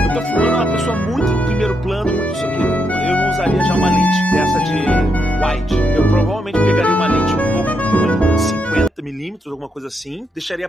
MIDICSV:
0, 0, Header, 1, 5, 480
1, 0, Start_track
1, 0, Tempo, 564972
1, 302, Time_signature, 4, 2, 24, 8
1, 3667, Tempo, 556070
1, 7602, End_track
2, 0, Start_track
2, 0, Title_t, "Bandoneon"
2, 0, Program_c, 0, 23
2, 78, Note_on_c, 0, 78, 74
2, 132, Note_off_c, 0, 78, 0
2, 133, Note_on_c, 0, 76, 61
2, 187, Note_off_c, 0, 76, 0
2, 205, Note_on_c, 0, 78, 82
2, 316, Note_off_c, 0, 78, 0
2, 318, Note_on_c, 0, 76, 88
2, 484, Note_on_c, 0, 78, 54
2, 493, Note_off_c, 0, 76, 0
2, 541, Note_off_c, 0, 78, 0
2, 553, Note_on_c, 0, 76, 73
2, 784, Note_on_c, 0, 73, 76
2, 791, Note_off_c, 0, 76, 0
2, 890, Note_off_c, 0, 73, 0
2, 1020, Note_on_c, 0, 71, 65
2, 1466, Note_off_c, 0, 71, 0
2, 1750, Note_on_c, 0, 74, 67
2, 1969, Note_off_c, 0, 74, 0
2, 1982, Note_on_c, 0, 76, 68
2, 2431, Note_off_c, 0, 76, 0
2, 2456, Note_on_c, 0, 78, 83
2, 2908, Note_off_c, 0, 78, 0
2, 2929, Note_on_c, 0, 80, 70
2, 2987, Note_off_c, 0, 80, 0
2, 3054, Note_on_c, 0, 81, 100
2, 3898, Note_on_c, 0, 80, 79
2, 3928, Note_off_c, 0, 81, 0
2, 4127, Note_off_c, 0, 80, 0
2, 4138, Note_on_c, 0, 78, 83
2, 4249, Note_off_c, 0, 78, 0
2, 4377, Note_on_c, 0, 78, 73
2, 4619, Note_on_c, 0, 75, 75
2, 4632, Note_off_c, 0, 78, 0
2, 4730, Note_off_c, 0, 75, 0
2, 4871, Note_on_c, 0, 74, 61
2, 5317, Note_off_c, 0, 74, 0
2, 5585, Note_on_c, 0, 71, 86
2, 5810, Note_off_c, 0, 71, 0
2, 5836, Note_on_c, 0, 69, 91
2, 6277, Note_off_c, 0, 69, 0
2, 6313, Note_on_c, 0, 73, 90
2, 6557, Note_off_c, 0, 73, 0
2, 6557, Note_on_c, 0, 75, 95
2, 6609, Note_off_c, 0, 75, 0
2, 6661, Note_on_c, 0, 73, 83
2, 6887, Note_off_c, 0, 73, 0
2, 6913, Note_on_c, 0, 71, 78
2, 6965, Note_off_c, 0, 71, 0
2, 7029, Note_on_c, 0, 73, 71
2, 7398, Note_off_c, 0, 73, 0
2, 7398, Note_on_c, 0, 71, 89
2, 7602, Note_off_c, 0, 71, 0
2, 7602, End_track
3, 0, Start_track
3, 0, Title_t, "Grand piano"
3, 0, Program_c, 1, 0
3, 283, Note_on_c, 1, 52, 64
3, 296, Note_off_c, 1, 52, 0
3, 296, Note_on_c, 1, 56, 55
3, 301, Note_on_c, 1, 52, 77
3, 302, Note_on_c, 1, 40, 80
3, 308, Note_on_c, 1, 59, 63
3, 319, Note_on_c, 1, 66, 70
3, 977, Note_off_c, 1, 56, 0
3, 980, Note_off_c, 1, 40, 0
3, 980, Note_off_c, 1, 52, 0
3, 983, Note_off_c, 1, 59, 0
3, 989, Note_off_c, 1, 66, 0
3, 1004, Note_on_c, 1, 52, 58
3, 1012, Note_on_c, 1, 56, 51
3, 1019, Note_on_c, 1, 47, 65
3, 1022, Note_on_c, 1, 35, 62
3, 1025, Note_on_c, 1, 59, 56
3, 1036, Note_on_c, 1, 66, 64
3, 1696, Note_off_c, 1, 52, 0
3, 1700, Note_off_c, 1, 56, 0
3, 1704, Note_off_c, 1, 47, 0
3, 1705, Note_off_c, 1, 35, 0
3, 1707, Note_off_c, 1, 59, 0
3, 1712, Note_off_c, 1, 66, 0
3, 1738, Note_on_c, 1, 52, 66
3, 1742, Note_on_c, 1, 56, 50
3, 1743, Note_on_c, 1, 40, 58
3, 1743, Note_on_c, 1, 59, 49
3, 1744, Note_on_c, 1, 66, 57
3, 1942, Note_off_c, 1, 52, 0
3, 1943, Note_off_c, 1, 40, 0
3, 1943, Note_off_c, 1, 56, 0
3, 1943, Note_off_c, 1, 59, 0
3, 1944, Note_off_c, 1, 66, 0
3, 2041, Note_on_c, 1, 39, 38
3, 2098, Note_on_c, 1, 40, 52
3, 2101, Note_off_c, 1, 39, 0
3, 2160, Note_off_c, 1, 40, 0
3, 2166, Note_on_c, 1, 41, 59
3, 2203, Note_on_c, 1, 49, 64
3, 2214, Note_on_c, 1, 54, 77
3, 2218, Note_on_c, 1, 42, 74
3, 2224, Note_off_c, 1, 41, 0
3, 2225, Note_on_c, 1, 57, 58
3, 2239, Note_on_c, 1, 66, 70
3, 2900, Note_off_c, 1, 49, 0
3, 2908, Note_off_c, 1, 42, 0
3, 2908, Note_off_c, 1, 54, 0
3, 2911, Note_off_c, 1, 57, 0
3, 2918, Note_off_c, 1, 66, 0
3, 2935, Note_on_c, 1, 49, 62
3, 2938, Note_on_c, 1, 54, 55
3, 2939, Note_on_c, 1, 37, 67
3, 2941, Note_on_c, 1, 57, 56
3, 2941, Note_on_c, 1, 66, 66
3, 3144, Note_off_c, 1, 49, 0
3, 3144, Note_off_c, 1, 54, 0
3, 3145, Note_off_c, 1, 37, 0
3, 3146, Note_off_c, 1, 57, 0
3, 3146, Note_off_c, 1, 66, 0
3, 3178, Note_on_c, 1, 50, 57
3, 3180, Note_on_c, 1, 54, 66
3, 3182, Note_on_c, 1, 42, 71
3, 3183, Note_on_c, 1, 57, 57
3, 3185, Note_on_c, 1, 66, 67
3, 3384, Note_off_c, 1, 50, 0
3, 3386, Note_off_c, 1, 42, 0
3, 3386, Note_off_c, 1, 54, 0
3, 3387, Note_off_c, 1, 57, 0
3, 3388, Note_off_c, 1, 66, 0
3, 3663, Note_on_c, 1, 50, 54
3, 3665, Note_on_c, 1, 54, 69
3, 3666, Note_on_c, 1, 42, 63
3, 3668, Note_on_c, 1, 57, 49
3, 3669, Note_on_c, 1, 66, 62
3, 3868, Note_off_c, 1, 50, 0
3, 3870, Note_off_c, 1, 42, 0
3, 3870, Note_off_c, 1, 54, 0
3, 3870, Note_off_c, 1, 57, 0
3, 3871, Note_off_c, 1, 66, 0
3, 3969, Note_on_c, 1, 39, 41
3, 4027, Note_on_c, 1, 40, 53
3, 4029, Note_off_c, 1, 39, 0
3, 4085, Note_on_c, 1, 41, 67
3, 4088, Note_off_c, 1, 40, 0
3, 4132, Note_on_c, 1, 51, 61
3, 4141, Note_on_c, 1, 54, 76
3, 4147, Note_off_c, 1, 41, 0
3, 4148, Note_on_c, 1, 42, 71
3, 4154, Note_on_c, 1, 59, 59
3, 4164, Note_on_c, 1, 66, 71
3, 4826, Note_off_c, 1, 51, 0
3, 4834, Note_off_c, 1, 54, 0
3, 4835, Note_off_c, 1, 42, 0
3, 4838, Note_off_c, 1, 59, 0
3, 4842, Note_off_c, 1, 66, 0
3, 4863, Note_on_c, 1, 51, 56
3, 4864, Note_on_c, 1, 54, 71
3, 4865, Note_on_c, 1, 42, 69
3, 4867, Note_on_c, 1, 59, 58
3, 4867, Note_on_c, 1, 66, 68
3, 5069, Note_off_c, 1, 51, 0
3, 5070, Note_off_c, 1, 42, 0
3, 5070, Note_off_c, 1, 54, 0
3, 5071, Note_off_c, 1, 59, 0
3, 5071, Note_off_c, 1, 66, 0
3, 5105, Note_on_c, 1, 52, 66
3, 5106, Note_on_c, 1, 44, 72
3, 5108, Note_on_c, 1, 56, 55
3, 5109, Note_on_c, 1, 32, 74
3, 5109, Note_on_c, 1, 59, 53
3, 5110, Note_on_c, 1, 68, 64
3, 5309, Note_off_c, 1, 52, 0
3, 5310, Note_off_c, 1, 44, 0
3, 5311, Note_off_c, 1, 32, 0
3, 5311, Note_off_c, 1, 56, 0
3, 5311, Note_off_c, 1, 59, 0
3, 5312, Note_off_c, 1, 68, 0
3, 5582, Note_on_c, 1, 52, 60
3, 5585, Note_on_c, 1, 32, 66
3, 5586, Note_on_c, 1, 44, 66
3, 5586, Note_on_c, 1, 56, 56
3, 5586, Note_on_c, 1, 59, 50
3, 5587, Note_on_c, 1, 68, 66
3, 5787, Note_off_c, 1, 52, 0
3, 5789, Note_off_c, 1, 32, 0
3, 5789, Note_off_c, 1, 44, 0
3, 5789, Note_off_c, 1, 56, 0
3, 5789, Note_off_c, 1, 59, 0
3, 5790, Note_off_c, 1, 68, 0
3, 6049, Note_on_c, 1, 51, 73
3, 6061, Note_on_c, 1, 57, 62
3, 6066, Note_on_c, 1, 42, 89
3, 6066, Note_on_c, 1, 54, 87
3, 6070, Note_on_c, 1, 59, 66
3, 6083, Note_on_c, 1, 66, 80
3, 6742, Note_off_c, 1, 51, 0
3, 6748, Note_off_c, 1, 57, 0
3, 6750, Note_off_c, 1, 42, 0
3, 6750, Note_off_c, 1, 54, 0
3, 6752, Note_off_c, 1, 59, 0
3, 6759, Note_off_c, 1, 66, 0
3, 6781, Note_on_c, 1, 57, 61
3, 6782, Note_on_c, 1, 42, 75
3, 6782, Note_on_c, 1, 51, 58
3, 6783, Note_on_c, 1, 59, 61
3, 6785, Note_on_c, 1, 54, 77
3, 6785, Note_on_c, 1, 66, 63
3, 6985, Note_off_c, 1, 42, 0
3, 6985, Note_off_c, 1, 51, 0
3, 6985, Note_off_c, 1, 57, 0
3, 6986, Note_off_c, 1, 59, 0
3, 6987, Note_off_c, 1, 54, 0
3, 6987, Note_off_c, 1, 66, 0
3, 7018, Note_on_c, 1, 50, 66
3, 7019, Note_on_c, 1, 57, 58
3, 7021, Note_on_c, 1, 40, 72
3, 7022, Note_on_c, 1, 52, 70
3, 7023, Note_on_c, 1, 59, 59
3, 7023, Note_on_c, 1, 64, 70
3, 7223, Note_off_c, 1, 50, 0
3, 7224, Note_off_c, 1, 57, 0
3, 7225, Note_off_c, 1, 40, 0
3, 7225, Note_off_c, 1, 52, 0
3, 7225, Note_off_c, 1, 64, 0
3, 7226, Note_off_c, 1, 59, 0
3, 7501, Note_on_c, 1, 50, 57
3, 7503, Note_on_c, 1, 56, 55
3, 7505, Note_on_c, 1, 52, 64
3, 7506, Note_on_c, 1, 40, 62
3, 7506, Note_on_c, 1, 59, 53
3, 7508, Note_on_c, 1, 64, 62
3, 7602, Note_off_c, 1, 40, 0
3, 7602, Note_off_c, 1, 50, 0
3, 7602, Note_off_c, 1, 52, 0
3, 7602, Note_off_c, 1, 56, 0
3, 7602, Note_off_c, 1, 59, 0
3, 7602, Note_off_c, 1, 64, 0
3, 7602, End_track
4, 0, Start_track
4, 0, Title_t, "Cello"
4, 0, Program_c, 2, 42
4, 86, Note_on_c, 2, 50, 59
4, 128, Note_off_c, 2, 50, 0
4, 133, Note_on_c, 2, 49, 50
4, 183, Note_off_c, 2, 49, 0
4, 199, Note_on_c, 2, 50, 64
4, 302, Note_off_c, 2, 50, 0
4, 328, Note_on_c, 2, 47, 71
4, 481, Note_off_c, 2, 47, 0
4, 497, Note_on_c, 2, 50, 46
4, 544, Note_off_c, 2, 50, 0
4, 560, Note_on_c, 2, 49, 61
4, 771, Note_off_c, 2, 49, 0
4, 798, Note_on_c, 2, 44, 64
4, 901, Note_off_c, 2, 44, 0
4, 1034, Note_on_c, 2, 44, 56
4, 1473, Note_off_c, 2, 44, 0
4, 1744, Note_on_c, 2, 47, 58
4, 1966, Note_off_c, 2, 47, 0
4, 1986, Note_on_c, 2, 49, 56
4, 2433, Note_off_c, 2, 49, 0
4, 2458, Note_on_c, 2, 49, 70
4, 2909, Note_off_c, 2, 49, 0
4, 2942, Note_on_c, 2, 52, 68
4, 2997, Note_off_c, 2, 52, 0
4, 3062, Note_on_c, 2, 54, 84
4, 3872, Note_off_c, 2, 54, 0
4, 3903, Note_on_c, 2, 52, 64
4, 4130, Note_off_c, 2, 52, 0
4, 4141, Note_on_c, 2, 51, 66
4, 4251, Note_off_c, 2, 51, 0
4, 4377, Note_on_c, 2, 51, 67
4, 4607, Note_off_c, 2, 51, 0
4, 4624, Note_on_c, 2, 47, 63
4, 4734, Note_off_c, 2, 47, 0
4, 4867, Note_on_c, 2, 47, 54
4, 5315, Note_off_c, 2, 47, 0
4, 5585, Note_on_c, 2, 44, 68
4, 5810, Note_off_c, 2, 44, 0
4, 5828, Note_on_c, 2, 42, 69
4, 6273, Note_off_c, 2, 42, 0
4, 6312, Note_on_c, 2, 45, 74
4, 6533, Note_off_c, 2, 45, 0
4, 6551, Note_on_c, 2, 47, 74
4, 6604, Note_off_c, 2, 47, 0
4, 6677, Note_on_c, 2, 45, 70
4, 6895, Note_off_c, 2, 45, 0
4, 6915, Note_on_c, 2, 44, 70
4, 6967, Note_off_c, 2, 44, 0
4, 7031, Note_on_c, 2, 45, 66
4, 7363, Note_off_c, 2, 45, 0
4, 7390, Note_on_c, 2, 44, 64
4, 7602, Note_off_c, 2, 44, 0
4, 7602, End_track
5, 0, Start_track
5, 0, Title_t, "Upright bass"
5, 0, Program_c, 3, 32
5, 311, Note_on_c, 3, 40, 87
5, 985, Note_off_c, 3, 40, 0
5, 1023, Note_on_c, 3, 35, 79
5, 1706, Note_off_c, 3, 35, 0
5, 1740, Note_on_c, 3, 40, 76
5, 1942, Note_off_c, 3, 40, 0
5, 2226, Note_on_c, 3, 30, 80
5, 2912, Note_off_c, 3, 30, 0
5, 2948, Note_on_c, 3, 37, 79
5, 3149, Note_off_c, 3, 37, 0
5, 3188, Note_on_c, 3, 30, 84
5, 3389, Note_off_c, 3, 30, 0
5, 3665, Note_on_c, 3, 30, 81
5, 3869, Note_off_c, 3, 30, 0
5, 4151, Note_on_c, 3, 30, 79
5, 4836, Note_off_c, 3, 30, 0
5, 4872, Note_on_c, 3, 30, 80
5, 5073, Note_off_c, 3, 30, 0
5, 5110, Note_on_c, 3, 32, 77
5, 5312, Note_off_c, 3, 32, 0
5, 5592, Note_on_c, 3, 32, 88
5, 5792, Note_off_c, 3, 32, 0
5, 6071, Note_on_c, 3, 30, 85
5, 6752, Note_off_c, 3, 30, 0
5, 6795, Note_on_c, 3, 30, 89
5, 6992, Note_off_c, 3, 30, 0
5, 7035, Note_on_c, 3, 40, 88
5, 7231, Note_off_c, 3, 40, 0
5, 7518, Note_on_c, 3, 40, 90
5, 7602, Note_off_c, 3, 40, 0
5, 7602, End_track
0, 0, End_of_file